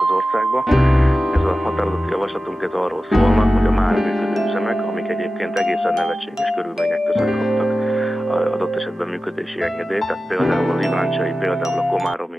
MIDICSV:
0, 0, Header, 1, 4, 480
1, 0, Start_track
1, 0, Tempo, 810811
1, 408, Time_signature, 4, 2, 24, 8
1, 7185, End_track
2, 0, Start_track
2, 0, Title_t, "Vibraphone"
2, 0, Program_c, 0, 11
2, 0, Note_on_c, 0, 84, 95
2, 1826, Note_off_c, 0, 84, 0
2, 2583, Note_on_c, 0, 76, 60
2, 3272, Note_off_c, 0, 76, 0
2, 3297, Note_on_c, 0, 77, 75
2, 3534, Note_on_c, 0, 79, 83
2, 3540, Note_off_c, 0, 77, 0
2, 3641, Note_off_c, 0, 79, 0
2, 3773, Note_on_c, 0, 77, 72
2, 3880, Note_off_c, 0, 77, 0
2, 4012, Note_on_c, 0, 74, 71
2, 4255, Note_on_c, 0, 72, 59
2, 4258, Note_off_c, 0, 74, 0
2, 5188, Note_off_c, 0, 72, 0
2, 6412, Note_on_c, 0, 76, 62
2, 6897, Note_on_c, 0, 77, 70
2, 6905, Note_off_c, 0, 76, 0
2, 7084, Note_off_c, 0, 77, 0
2, 7103, Note_on_c, 0, 81, 59
2, 7133, Note_off_c, 0, 81, 0
2, 7139, Note_on_c, 0, 79, 69
2, 7185, Note_off_c, 0, 79, 0
2, 7185, End_track
3, 0, Start_track
3, 0, Title_t, "Grand piano"
3, 0, Program_c, 1, 0
3, 0, Control_c, 1, 64, 127
3, 0, Note_on_c, 1, 59, 75
3, 0, Note_on_c, 1, 62, 78
3, 0, Note_on_c, 1, 64, 69
3, 0, Note_on_c, 1, 69, 90
3, 379, Note_off_c, 1, 59, 0
3, 385, Note_off_c, 1, 62, 0
3, 390, Note_off_c, 1, 64, 0
3, 396, Note_off_c, 1, 69, 0
3, 396, Note_on_c, 1, 59, 65
3, 407, Note_on_c, 1, 62, 65
3, 418, Note_on_c, 1, 63, 47
3, 428, Note_on_c, 1, 67, 72
3, 456, Note_on_c, 1, 64, 60
3, 458, Note_off_c, 1, 63, 0
3, 1818, Note_off_c, 1, 59, 0
3, 1824, Note_off_c, 1, 62, 0
3, 1835, Note_off_c, 1, 67, 0
3, 1843, Note_on_c, 1, 56, 54
3, 1848, Note_on_c, 1, 63, 63
3, 1849, Note_off_c, 1, 64, 0
3, 1855, Control_c, 1, 64, 0
3, 1855, Note_on_c, 1, 66, 66
3, 1860, Note_on_c, 1, 68, 73
3, 1883, Note_on_c, 1, 57, 70
3, 1891, Note_off_c, 1, 56, 0
3, 1952, Control_c, 1, 64, 127
3, 2314, Note_on_c, 1, 56, 59
3, 2326, Note_on_c, 1, 62, 59
3, 2328, Note_off_c, 1, 63, 0
3, 2332, Note_off_c, 1, 66, 0
3, 2334, Note_off_c, 1, 68, 0
3, 2336, Note_on_c, 1, 65, 58
3, 2337, Control_c, 1, 64, 0
3, 2346, Note_off_c, 1, 57, 0
3, 2347, Note_on_c, 1, 67, 71
3, 2433, Control_c, 1, 64, 127
3, 4217, Note_off_c, 1, 56, 0
3, 4223, Note_off_c, 1, 62, 0
3, 4229, Note_off_c, 1, 65, 0
3, 4234, Note_off_c, 1, 67, 0
3, 4235, Note_on_c, 1, 45, 52
3, 4242, Note_on_c, 1, 57, 49
3, 4251, Note_on_c, 1, 60, 51
3, 4257, Control_c, 1, 64, 0
3, 4259, Note_on_c, 1, 62, 48
3, 4268, Note_on_c, 1, 66, 51
3, 4303, Note_off_c, 1, 66, 0
3, 4307, Note_on_c, 1, 67, 64
3, 4363, Control_c, 1, 64, 127
3, 5690, Note_on_c, 1, 76, 56
3, 5912, Note_off_c, 1, 76, 0
3, 5929, Note_on_c, 1, 81, 63
3, 6138, Note_off_c, 1, 45, 0
3, 6142, Note_off_c, 1, 57, 0
3, 6146, Note_off_c, 1, 60, 0
3, 6150, Note_off_c, 1, 62, 0
3, 6152, Note_off_c, 1, 81, 0
3, 6152, Note_on_c, 1, 48, 65
3, 6162, Note_on_c, 1, 59, 62
3, 6170, Note_on_c, 1, 62, 61
3, 6174, Note_off_c, 1, 67, 0
3, 6176, Control_c, 1, 64, 0
3, 6178, Note_on_c, 1, 52, 62
3, 6186, Note_on_c, 1, 67, 58
3, 6222, Note_off_c, 1, 67, 0
3, 6226, Note_on_c, 1, 69, 75
3, 6295, Control_c, 1, 64, 127
3, 7185, Note_off_c, 1, 48, 0
3, 7185, Note_off_c, 1, 52, 0
3, 7185, Note_off_c, 1, 59, 0
3, 7185, Note_off_c, 1, 62, 0
3, 7185, Note_off_c, 1, 69, 0
3, 7185, End_track
4, 0, Start_track
4, 0, Title_t, "Upright bass"
4, 0, Program_c, 2, 32
4, 421, Note_on_c, 2, 36, 100
4, 621, Note_off_c, 2, 36, 0
4, 801, Note_on_c, 2, 40, 73
4, 1207, Note_off_c, 2, 40, 0
4, 1862, Note_on_c, 2, 30, 90
4, 2268, Note_off_c, 2, 30, 0
4, 7185, End_track
0, 0, End_of_file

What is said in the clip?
az országba. Ez a határozati javaslatunk ez arról szólna, hogy a már működő üzemek, amik egyébként egészen nevetséges körülmények között kaptak adott esetben működési engedélyt, tehát például az Iváncsai, például a Komáromi